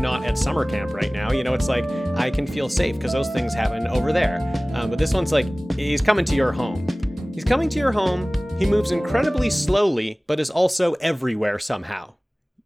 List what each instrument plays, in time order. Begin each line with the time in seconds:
Already playing: reed electric piano F3 A3 C4 E4 A4 E5, clean electric guitar F4 A4, flugelhorn A4
0.11 open hi-hat, high conga, low conga
0.28 fingered electric bass C2, kick, closed hi-hat
0.41 fingered electric bass D2, reed electric piano F3 A3 C4 D4 A4, flugelhorn C5, kick, closed hi-hat, low conga
0.59 snare, closed hi-hat
0.72 closed hi-hat, high conga
0.88 closed hi-hat
1.00 fingered electric bass C2, snare, muted conga
1.17 closed hi-hat, muted conga, high conga
1.30 flugelhorn D5, kick, closed hi-hat, low conga
1.46 fingered electric bass D2, flugelhorn D5, closed hi-hat
1.58 fingered electric bass D2, reed electric piano F3 A3 C4 D4 A4, kick, closed hi-hat, high conga
1.77 closed hi-hat, muted conga
1.88 reed electric piano E3 A3 C4 D4 A4, closed hi-hat, high conga
1.95 reed electric piano F3
2.05 fingered electric bass F2, closed hi-hat
2.19 snare, muted conga
2.34 kick, closed hi-hat, muted conga
2.46 vibraphone C5, closed hi-hat, high conga, low conga
2.64 closed hi-hat
2.76 fingered electric bass D2, reed electric piano G3 A#3 D4 F4 A#4, kick, closed hi-hat, low conga
2.93 closed hi-hat, muted conga
3.07 flugelhorn E5, closed hi-hat, high conga
3.23 closed hi-hat
3.36 fingered electric bass D2, flugelhorn F5, snare, muted conga
3.52 closed hi-hat, muted conga, high conga
3.65 kick, closed hi-hat, low conga
3.80 fingered electric bass E2, closed hi-hat
3.93 fingered electric bass D2, reed electric piano F3 A3 C4 E4 A4, flugelhorn F5, kick, closed hi-hat, muted conga, high conga
4.11 closed hi-hat, muted conga
4.23 reed electric piano E3 F3 A3 C4 A4, clean electric guitar A4 C5, kick, closed hi-hat, high conga
4.40 fingered electric bass C2, clean electric guitar F4 A4, closed hi-hat
4.54 fingered electric bass C2, clean electric guitar D4 F4, snare
4.69 clean electric guitar C4 E4, closed hi-hat, muted conga
4.82 closed hi-hat, high conga, low conga
4.98 fingered electric bass C2, kick, closed hi-hat
5.11 fingered electric bass D2, reed electric piano F3 A3 C4 D4 G4, kick, closed hi-hat, muted conga, low conga
5.19 reed electric piano A4
5.28 snare
5.42 closed hi-hat, high conga
5.58 closed hi-hat
5.70 fingered electric bass C2, snare
5.86 closed hi-hat, muted conga, high conga
5.99 kick, closed hi-hat, low conga
6.16 fingered electric bass D2, closed hi-hat
6.28 fingered electric bass D2, reed electric piano F3 A3 C4 D4 A4, kick, closed hi-hat, high conga
6.46 closed hi-hat, muted conga
6.57 reed electric piano F3 A3 C4 D4 E4, vibraphone C5, closed hi-hat, high conga
6.75 fingered electric bass F2, closed hi-hat
6.88 snare, muted conga
7.03 kick, muted conga
7.17 closed hi-hat, high conga, low conga
7.33 closed hi-hat
7.45 fingered electric bass D2, reed electric piano G3 A#3 D4 F4 A#4, kick, closed hi-hat, muted conga, low conga
7.63 snare, closed hi-hat, muted conga
7.75 vibraphone E5, closed hi-hat, high conga
7.93 closed hi-hat
8.05 fingered electric bass D2, flugelhorn A#4, snare, muted conga
8.21 closed hi-hat, muted conga, high conga
8.34 kick, closed hi-hat, low conga
8.49 fingered electric bass E2, closed hi-hat
8.61 fingered electric bass D2, reed electric piano F3 C4 D4 E4 A4, flugelhorn C5, kick, closed hi-hat, muted conga, high conga
8.81 closed hi-hat, muted conga
8.92 reed electric piano F3 C4 D4 E4 A4, clean electric guitar F4 A4, closed hi-hat, high conga
9.09 fingered electric bass D2, clean electric guitar E4 G4, flugelhorn D5, closed hi-hat
9.22 clean electric guitar D4 F4, snare, muted conga
9.37 fingered electric bass D2, clean electric guitar D4, kick, closed hi-hat, muted conga
9.51 fingered electric bass D3, open hi-hat, high conga, low conga
9.68 kick, closed hi-hat